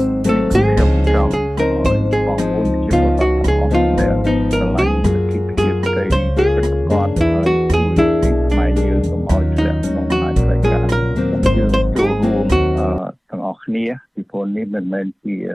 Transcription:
Already playing: upright bass G#1, nylon-string guitar G#2 F#3 C4, hollow-body jazz guitar C4 C5
0.24 nylon-string guitar F#3 A3 C4, closed hi-hat
0.29 hollow-body jazz guitar A4
0.51 upright bass G#1, kick, closed hi-hat, shaker
0.55 hollow-body jazz guitar G#4
0.77 upright bass C#2, nylon-string guitar C#3 F3 C4 D#4, kick, cross-stick, crash
1.04 hollow-body jazz guitar G#4, closed hi-hat
1.31 upright bass C#2, hollow-body jazz guitar G#4, closed hi-hat
1.57 nylon-string guitar F3 C4 D#4, hollow-body jazz guitar A#4, cross-stick, closed hi-hat
1.84 upright bass G#1, nylon-string guitar G#2, hollow-body jazz guitar C5, kick, closed hi-hat
2.12 hollow-body jazz guitar G#4, closed hi-hat
2.38 nylon-string guitar F3 C4 D#4, cross-stick, closed hi-hat
2.64 upright bass C#2, closed hi-hat
2.90 upright bass C#2, nylon-string guitar C#3 F3 B3 D#4, hollow-body jazz guitar F4, kick, closed hi-hat
3.17 hollow-body jazz guitar F#4, closed hi-hat
3.44 upright bass C#2, cross-stick, closed hi-hat
3.48 hollow-body jazz guitar G#4
3.71 nylon-string guitar F3 B3 D#4, hollow-body jazz guitar F4, closed hi-hat
3.97 upright bass G#1, nylon-string guitar G#2, kick, cross-stick, closed hi-hat
4.24 nylon-string guitar F3 B3 D#4, hollow-body jazz guitar D#4, closed hi-hat
4.51 hollow-body jazz guitar A#4, closed hi-hat
4.77 upright bass C#2, hollow-body jazz guitar G#4, closed hi-hat
5.04 upright bass F#2, nylon-string guitar F#3 A#3 F4 G#4, kick, cross-stick, closed hi-hat
5.31 closed hi-hat
5.57 upright bass F#2, nylon-string guitar A#3 F4 G#4, hollow-body jazz guitar G#4, closed hi-hat
5.83 hollow-body jazz guitar A#4, cross-stick, closed hi-hat
6.10 upright bass C#2, nylon-string guitar C#3, hollow-body jazz guitar C5, kick, closed hi-hat
6.36 nylon-string guitar A#3 F4 G#4, hollow-body jazz guitar G#4, closed hi-hat
6.63 cross-stick, closed hi-hat
6.90 upright bass F#2, nylon-string guitar A#3 D4 G#4, closed hi-hat
7.16 upright bass E2, nylon-string guitar E3, kick, closed hi-hat
7.21 hollow-body jazz guitar E4
7.43 hollow-body jazz guitar F#4, closed hi-hat
7.70 upright bass E2, cross-stick, closed hi-hat
7.74 hollow-body jazz guitar G#4
7.96 nylon-string guitar A#3 D4 G#4, hollow-body jazz guitar E4, kick, closed hi-hat
8.22 upright bass B1, nylon-string guitar B2, kick, cross-stick, closed hi-hat
8.50 hollow-body jazz guitar D4, closed hi-hat
8.76 nylon-string guitar A#3 D4 G#4, closed hi-hat
9.03 upright bass E2, closed hi-hat
9.29 upright bass D#2, nylon-string guitar D#3 F#3 C#4 F4, kick, cross-stick, closed hi-hat
9.56 hollow-body jazz guitar D#4, closed hi-hat
9.83 upright bass D#2, nylon-string guitar F#3 C#4, closed hi-hat
10.10 hollow-body jazz guitar F#4, cross-stick, closed hi-hat
10.36 upright bass A#1, nylon-string guitar A#2, kick, closed hi-hat
10.62 nylon-string guitar F#3 C#4 F4, hollow-body jazz guitar G#4, closed hi-hat
10.89 hollow-body jazz guitar A#4, cross-stick, closed hi-hat
11.16 upright bass D#2, nylon-string guitar F#3 A#3 C4, closed hi-hat
11.43 upright bass G#1, nylon-string guitar G#2, hollow-body jazz guitar C5, kick, closed hi-hat
11.69 closed hi-hat
11.74 hollow-body jazz guitar C5
11.96 upright bass G#1, hollow-body jazz guitar G#4, cross-stick, closed hi-hat
12.22 nylon-string guitar F#3 A#3 C4, closed hi-hat
12.49 upright bass D#2, nylon-string guitar D#3, hollow-body jazz guitar F#4, kick, cross-stick, closed hi-hat
12.77 closed hi-hat

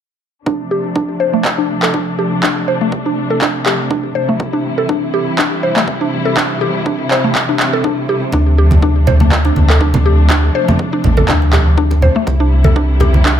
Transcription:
0.46 string section C3 F3 A3 D4, synth pluck D4, kick
0.71 synth pluck G4
0.96 synth pluck D4, kick
1.20 synth pluck C5
1.33 synth pluck A3
1.45 kick, clap
1.58 synth pluck D4
1.82 synth pluck A4, clap
1.94 synth pluck D4, kick
2.19 synth pluck G4
2.43 synth pluck D4, kick, clap
2.68 synth pluck C5
2.81 synth pluck A3
2.92 kick
3.06 synth pluck D4
3.30 synth pluck A4
3.41 synth pluck D4, kick, clap
3.66 synth pluck G4, clap
3.91 synth pluck D4, kick
4.15 synth pluck C5
4.29 synth pluck A3
4.40 string section E3 G3 E4, kick
4.53 synth pluck D4
4.78 synth pluck A4
4.89 synth pluck D4, kick
5.14 synth pluck G4
5.38 synth pluck D4, kick, clap
5.63 synth pluck C5
5.76 synth pluck A3, clap
5.88 kick
6.01 synth pluck D4
6.25 synth pluck A4
6.37 synth pluck D4, kick, clap
6.61 synth pluck G4
6.86 synth pluck D4, kick
7.11 synth pluck C5, clap
7.24 synth pluck A3
7.35 kick, clap
7.49 synth pluck D4
7.60 clap
7.73 synth pluck A4
7.84 synth pluck D4, kick
8.09 synth pluck G4
8.32 sub bass D2, string section F3 A3 D4, synth pluck D4, kick, muted conga
8.58 synth pluck G4
8.71 muted conga, high conga
8.82 synth pluck D4, kick
9.07 synth pluck C5, muted conga, low conga
9.20 synth pluck A3, high conga
9.32 kick, clap
9.45 synth pluck D4, muted conga
9.56 sub bass D2, high conga
9.70 synth pluck A4, clap
9.81 synth pluck D4, kick
9.94 muted conga, high conga, low conga
10.06 synth pluck G4
10.30 synth pluck D4, kick, clap, muted conga
10.55 synth pluck C5
10.68 synth pluck A3, muted conga, high conga
10.79 kick
10.93 synth pluck D4
11.04 sub bass A1, muted conga, low conga
11.17 synth pluck A4, high conga
11.28 sub bass D2, synth pluck D4, kick, clap, low conga
11.42 muted conga
11.53 synth pluck G4, clap, low conga
11.77 synth pluck D4, kick
11.91 muted conga
12.02 synth pluck C5, low conga
12.16 synth pluck A3
12.27 sub bass C2, string section C3 E3 G3 E4, kick, muted conga
12.40 synth pluck D4
12.64 synth pluck A4, muted conga, high conga
12.76 synth pluck D4, kick
13.00 synth pluck G4, muted conga, low conga
13.14 high conga
13.25 synth pluck D4, kick, clap

